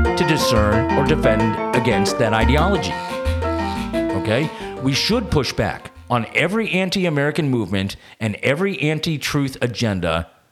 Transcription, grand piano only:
\new Staff \with { instrumentName = "Grand piano" } { \time 4/4 \key a \phrygian \tempo 4 = 178 <f f' f''>4 <c' c'' c'''>4 <e' e'' e'''>8 <g g' g''>4 <e e' e''>8~ | <e e' e''>8 <a a' a''>4 <g g' g''>8 <d' d'' d'''>8 <bes bes' bes''>4 <f' f'' f'''>8 | <f f' f''>4 <c' c'' c'''>4 <e' e'' e'''>8 <g g' g''>4 <e e' e''>8~ | <e e' e''>8 <a a' a''>4 <g g' g''>8 <d' d'' d'''>8 <bes bes' bes''>4 <f' f'' f'''>8 |
<f f' f''>4 <c' c'' c'''>4 <e' e'' e'''>8 <g g' g''>4 <e e' e''>8~ | <e e' e''>8 <a a' a''>4 <g g' g''>8 <d' d'' d'''>8 <bes bes' bes''>4 <g' g'' g'''>8 | }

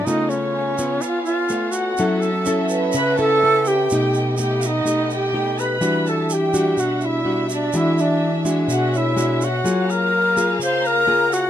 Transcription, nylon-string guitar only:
\new Staff \with { instrumentName = "Nylon-string guitar" } { \time 4/4 \key e \dorian \tempo 4 = 125 << { <a b eis'>4. <b eis'>4. <a b eis'>4 | <cis' e' a'>8 r8 <cis' e' a'>4 r8 <cis' e' a'>8 <cis' e' a'>8 r8 | <a dis' g'>4 <a dis' g'>8 r8 <a dis' g'>4 <a dis' g'>4 | <g d' fis'>4. <g d' fis'>4. <g d' fis'>4 |
<gis d' fis'>4. <gis d' fis'>4. <gis d' fis'>8 r8 | <ais eis' gis'>4 r8 <ais eis' gis'>4. <ais eis' gis'>4 | } \\ { cis2 r2 | fis2 cis2 | b,2 b,2 | e2 b,2 |
e2 b,2 | fis2 cis2 | } >> }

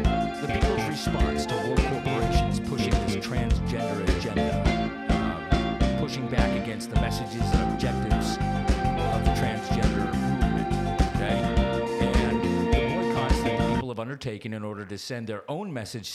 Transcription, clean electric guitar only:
\new Staff \with { instrumentName = "Clean electric guitar" } { \time 4/4 \key g \dorian \tempo 4 = 104 <g' cis'' f''>16 r8 <g' cis'' f''>16 <g' cis'' f''>16 r8 <g' cis'' f''>16 r8 <a' c'' f''>16 r8. <a' c'' f''>16 <a' c'' f''>16 | <bes' c'' f''>16 r8 <bes' c'' f''>16 <bes' c'' f''>16 r8 <bes' c'' f''>16 r8 <a' d'' f''>16 r8. <a' d'' f''>16 <a' d'' f''>16 | <g' cis'' f''>8 r16 <g' cis'' f''>8 r16 <g' cis'' f''>8 <bes' d'' f''>8 r8 <bes' d'' f''>8 r8 | <a' c'' f''>8 r16 <a' c'' f''>16 r4 <a' c'' f''>16 r8 <a' c'' f''>16 r8 <a' c'' f''>16 <a' c'' f''>16 |
<a' c'' f''>8 r16 <a' c'' f''>16 r4 <a' c'' f''>16 r8 <a' c'' f''>16 r8 <bes' d'' f''>16 <bes' d'' f''>16 | <bes' d'' f''>8 r16 <bes' d'' f''>16 r4 <bes' d'' f''>16 r8 <bes' d'' f''>16 r16 <bes' d'' f''>16 <bes' d'' f''>16 r16 | }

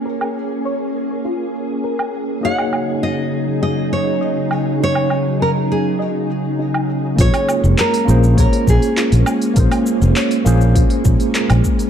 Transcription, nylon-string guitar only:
\new Staff \with { instrumentName = "Nylon-string guitar" } { \time 4/4 \key bes \minor \tempo 4 = 101 r1 | ges''4 ees''4 ees''8 des''4 r8 | des''4 bes'8 aes'2 r8 | des''4 bes'4 bes'8 aes'4 r8 |
r1 | }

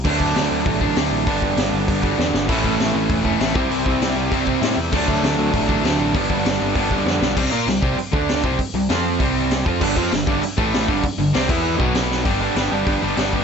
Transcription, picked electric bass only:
\new Staff \with { instrumentName = "Picked electric bass" } { \clef bass \time 4/4 \key g \major \tempo 4 = 197 d,8 d,8 d,8 d,8 a,,4 d,8 a,,8 | g,,8 g,,8 g,,8 g,,8 g,,4 e,8 g,,8 | a,,8 a,,8 a,,8 a,,8 e,,4 a,,8 c,8 | c,8 c,8 c,8 c,8 c,4 a,8 e,8 |
d,8 d,8 d,8 d,8 a,,4 d,8 a,,8 | g,,8 g,,8 g,,8 g,,8 g,,4 f,8 b,,8 | \key c \major c,8 bes,8 c,8 c,8 r8 d,4 c,8 | r8 c,8 f,4 c,4. f,8 |
g,,8 f,8 g,,8 g,,8 r8 a,,4 g,,8 | r8 g,,8 c,8 e,4 b,,4. | \key g \major g,,4 g,,8 g,,8 g,,8 g,,8 g,,4 | }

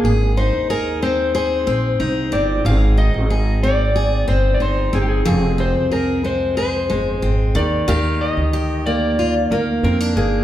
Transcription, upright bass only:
\new Staff \with { instrumentName = "Upright bass" } { \clef bass \time 4/4 \key aes \lydian \tempo 4 = 92 aes,,8. ees,4.~ ees,16 bes,,8 c,8 g,,8 | aes,,8. aes,,4.~ aes,,16 g,,8 g,,8 g,,8 | f,,8. c,4.~ c,16 g,,8 aes,,8 ees,8 | ees,8. d,4.~ d,16 d,8 f,8 g,,8 | }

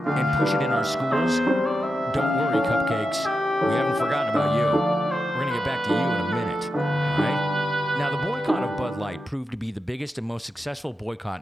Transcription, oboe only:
\new Staff \with { instrumentName = "Oboe" } { \time 6/8 \key g \mixolydian \tempo 4. = 54 f''4 e''8 c''8. d''16 e''8 | f''4 e''8 g'4 e''8 | d''4 c''8 b'4 a'8 | b'2~ b'8 r8 | }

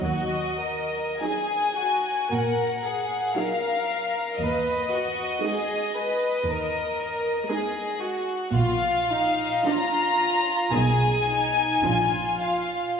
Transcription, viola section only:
\new Staff \with { instrumentName = "Viola section" } { \time 4/4 \key ees \minor \tempo 4 = 57 r4 <ges ees'>4 r4 <ges ees'>4 | r4 <aes ees'>4 r4 <aes ees'>4 | r4 <f d'>4 <ees ees'>4 <f d'>4 | }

